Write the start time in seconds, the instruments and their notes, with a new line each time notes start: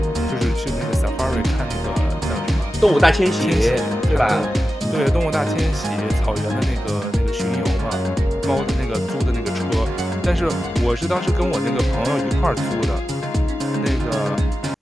Already playing: analog synth bass D#2, tine electric piano F#3 A#3 C#4 F4, string section D#4 D#5, soft synth lead A#4
0.03 closed hi-hat, shaker
0.15 analog synth bass D#1, tine electric piano F#3 A#3 C#4 F4, clean electric guitar A#3, open hi-hat, low conga, shaker
0.29 analog synth bass D#2, clean electric guitar D#5, closed hi-hat, high conga, shaker
0.41 analog synth bass D#2, tine electric piano F#3 A#3 C#4 F4, kick, snare, closed hi-hat, shaker
0.55 clean electric guitar A#4, closed hi-hat, shaker
0.67 analog synth bass D#1, soft synth lead C#5, open hi-hat, low conga, shaker
0.80 clean electric guitar D#3, tine electric piano F#3 A#3 C#4 F4, cross-stick, shaker
0.93 analog synth bass D#2, kick, closed hi-hat, shaker
1.07 clean electric guitar D#4, closed hi-hat, shaker
1.18 analog synth bass D#1, tine electric piano F#3 A#3 C#4 F4, open hi-hat, shaker
1.33 clean electric guitar A#3, cross-stick, closed hi-hat, shaker
1.45 analog synth bass D#2, clean electric guitar D#4, kick, snare, closed hi-hat, shaker
1.58 tine electric piano F#3 A#3 C#4 F4, closed hi-hat, low conga, shaker
1.70 analog synth bass D#1, clean electric guitar D#5, open hi-hat, shaker
1.84 tine electric piano F#3 A#3 C#4 F4, cross-stick, closed hi-hat, high conga, shaker
1.96 analog synth bass D#2, clean electric guitar D#4, kick, closed hi-hat, shaker
2.10 closed hi-hat, shaker
2.22 analog synth bass D#1, tine electric piano F#3 A#3 C#4 F4, clean electric guitar A#3, open hi-hat, low conga, shaker
2.36 analog synth bass D#2, clean electric guitar D#5, closed hi-hat, high conga, shaker
2.47 analog synth bass D#2, tine electric piano F#3 A#3 C#4 F4, kick, snare, closed hi-hat, shaker
2.62 clean electric guitar A#4, closed hi-hat, shaker
2.73 analog synth bass D#1, open hi-hat, low conga, shaker
2.87 clean electric guitar D#3, tine electric piano F#3 A#3 C4 F4, cross-stick, shaker
3.00 analog synth bass G#1, soft synth lead G#4, kick, closed hi-hat, shaker
3.13 clean electric guitar G#4, closed hi-hat, shaker
3.25 analog synth bass G#2, tine electric piano F#3 A#3 C4 F4, open hi-hat, shaker
3.40 clean electric guitar D#4, cross-stick, closed hi-hat, shaker
3.51 analog synth bass G#1, clean electric guitar G#4, soft synth lead A#4, kick, snare, closed hi-hat, shaker
3.65 tine electric piano F#3 A#3 C4 F4, closed hi-hat, low conga, shaker
3.77 analog synth bass G#2, clean electric guitar G#5, open hi-hat, shaker
3.91 tine electric piano F#3 A#3 C4 F4, cross-stick, closed hi-hat, high conga, shaker
4.03 analog synth bass G#1, clean electric guitar G#4, soft synth lead C5, kick, closed hi-hat, shaker
4.17 closed hi-hat, shaker
4.29 analog synth bass G#2, tine electric piano F#3 A#3 C4 F4, clean electric guitar D#4, open hi-hat, low conga, shaker
4.43 analog synth bass G#1, clean electric guitar G#5, closed hi-hat, high conga, shaker
4.54 analog synth bass G#1, tine electric piano F#3 A#3 C4 F4, kick, snare, closed hi-hat, shaker
4.69 clean electric guitar D#5, closed hi-hat, shaker
4.81 analog synth bass G#2, soft synth lead D#5, open hi-hat, low conga, shaker
4.94 tine electric piano F#3 A#3 C4 F4, clean electric guitar G#3, cross-stick, shaker
5.07 analog synth bass G#1, kick, closed hi-hat, shaker
5.20 clean electric guitar G#4, closed hi-hat, shaker
5.32 analog synth bass G#2, tine electric piano F#3 A#3 C4 F4, open hi-hat, shaker
5.46 clean electric guitar D#4, cross-stick, closed hi-hat, shaker
5.58 analog synth bass G#1, clean electric guitar G#4, kick, snare, closed hi-hat, shaker
5.72 tine electric piano F#3 A#3 C4 F4, closed hi-hat, low conga, shaker
5.84 analog synth bass G#2, clean electric guitar G#5, open hi-hat, shaker
5.98 tine electric piano F#3 A#3 C4 F4, cross-stick, closed hi-hat, high conga, shaker
6.10 analog synth bass G#1, clean electric guitar G#4, kick, closed hi-hat, shaker
6.24 closed hi-hat, shaker
6.36 analog synth bass G#2, clean electric guitar D#4, open hi-hat, low conga, shaker
6.50 tine electric piano F#3 A#3 C4 F4, clean electric guitar G#5, closed hi-hat, high conga, shaker
6.62 analog synth bass G#1, kick, snare, closed hi-hat, shaker
6.75 tine electric piano F#3 A#3 C4 D#4, clean electric guitar D#5, closed hi-hat, shaker
6.88 analog synth bass G#2, open hi-hat, low conga, shaker
7.02 clean electric guitar G#3, cross-stick, shaker
7.14 analog synth bass F#1, soft synth lead A#4, string section F5, kick, closed hi-hat, shaker
7.28 clean electric guitar F#4, closed hi-hat, shaker
7.39 analog synth bass F#2, tine electric piano G#3 A#3 C#4 F5, open hi-hat, shaker
7.54 clean electric guitar C#4, cross-stick, closed hi-hat, shaker
7.65 analog synth bass F#1, clean electric guitar F#4, soft synth lead C#5, kick, snare, closed hi-hat, shaker
7.79 tine electric piano G#3 A#3 C#4 F4, closed hi-hat, low conga, shaker
7.91 analog synth bass F#2, clean electric guitar F#5, open hi-hat, shaker
8.05 tine electric piano G#3 A#3 C#4, cross-stick, closed hi-hat, high conga, shaker
8.17 analog synth bass F#1, clean electric guitar F#4, soft synth lead A#4, kick, closed hi-hat, shaker
8.31 closed hi-hat, shaker
8.43 analog synth bass F#2, tine electric piano G#3 A#3 C#4 F4, clean electric guitar C#4, open hi-hat, low conga, shaker
8.56 analog synth bass F#1, soft synth lead G#4, clean electric guitar F#5, closed hi-hat, high conga, shaker
8.68 analog synth bass F#1, tine electric piano G#3 A#3 C#4 F4, kick, snare, closed hi-hat, shaker
8.83 clean electric guitar C#5, closed hi-hat, shaker
8.95 analog synth bass F#2, soft synth lead A#4, open hi-hat, low conga, shaker
9.08 clean electric guitar F#3, tine electric piano G#3 A#3 C#4, cross-stick, shaker
9.20 analog synth bass F#1, soft synth lead F4, kick, closed hi-hat, shaker
9.34 clean electric guitar F#4, closed hi-hat, shaker
9.46 analog synth bass F#2, tine electric piano G#3 A#3 C#4 F5, open hi-hat, shaker
9.60 clean electric guitar C#4, cross-stick, closed hi-hat, shaker
9.72 analog synth bass F#1, soft synth lead F#4, clean electric guitar F#4, kick, snare, closed hi-hat, shaker
9.85 tine electric piano G#3 A#3 C#4 F4, closed hi-hat, low conga, shaker
9.98 analog synth bass F#2, clean electric guitar F#5, open hi-hat, shaker
10.11 tine electric piano G#3 A#3 C#4, cross-stick, closed hi-hat, high conga, shaker
10.24 analog synth bass F#1, clean electric guitar F#4, kick, closed hi-hat, shaker
10.38 closed hi-hat, shaker
10.49 analog synth bass F#2, tine electric piano G#3 A#3 C#4 F4, clean electric guitar C#4, open hi-hat, low conga, shaker
10.64 analog synth bass F#1, clean electric guitar F#5, closed hi-hat, high conga, shaker
10.75 analog synth bass F#1, tine electric piano G#3 A#3 C#4 F4, kick, snare, closed hi-hat, shaker
10.90 clean electric guitar C#5, closed hi-hat, shaker
11.02 analog synth bass F#2, open hi-hat, low conga, shaker
11.15 clean electric guitar F#3, tine electric piano G#3 C4 D#4 F4, cross-stick, shaker
11.27 analog synth bass C#2, soft synth lead G#4, kick, closed hi-hat, shaker
11.42 clean electric guitar C#4, closed hi-hat, shaker
11.53 analog synth bass C#3, tine electric piano G#3 D#4 F4 C5, open hi-hat, shaker
11.67 clean electric guitar G#3, cross-stick, closed hi-hat, shaker
11.79 analog synth bass C#2, clean electric guitar C#4, soft synth lead C5, kick, snare, closed hi-hat, shaker
11.93 tine electric piano G#3 C4 D#4 F4, closed hi-hat, low conga, shaker
12.05 analog synth bass C#3, clean electric guitar C#5, open hi-hat, shaker
12.19 tine electric piano G#3 D#4 F4, cross-stick, closed hi-hat, high conga, shaker
12.31 analog synth bass C#2, clean electric guitar C#4, soft synth lead G#4, kick, closed hi-hat, shaker
12.45 closed hi-hat, shaker
12.57 analog synth bass C#3, tine electric piano G#3 C4 D#4 F4, clean electric guitar G#3, soft synth lead F4, open hi-hat, low conga, shaker
12.71 analog synth bass C#2, clean electric guitar C#5, closed hi-hat, high conga, shaker
12.83 analog synth bass C#2, kick, snare, closed hi-hat, shaker
12.97 clean electric guitar G#4, closed hi-hat, shaker
13.09 analog synth bass C#3, open hi-hat, low conga, shaker
13.22 clean electric guitar C#3, tine electric piano G#3 D#4 F4, cross-stick, shaker
13.34 analog synth bass C#2, soft synth lead D#4, kick, closed hi-hat, shaker
13.48 clean electric guitar C#4, closed hi-hat, shaker
13.60 analog synth bass C#3, tine electric piano G#3 D#4 F4 C5, open hi-hat, shaker
13.74 clean electric guitar G#3, cross-stick, closed hi-hat, shaker
13.86 analog synth bass C#2, clean electric guitar C#4, kick, snare, closed hi-hat, shaker
13.99 tine electric piano G#3 C4 D#4 F4, closed hi-hat, low conga, shaker
14.12 analog synth bass C#3, clean electric guitar C#5, open hi-hat, high conga, shaker
14.25 tine electric piano G#3 D#4 F4, cross-stick, closed hi-hat, high conga, shaker
14.38 analog synth bass C#2, clean electric guitar C#4, kick, closed hi-hat, shaker
14.52 closed hi-hat, shaker
14.63 analog synth bass C#3, tine electric piano G#3 C4 D#4 F4, clean electric guitar F4, snare, open hi-hat, low conga, shaker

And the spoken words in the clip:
就是去那个 Safari 看那个叫什么动物大迁徙，迁徙对吧？对，动物大迁徙，草原的那个那个巡游嘛，包的那个租的那个车。但是我是当时跟我那个朋友一块儿租的，那个。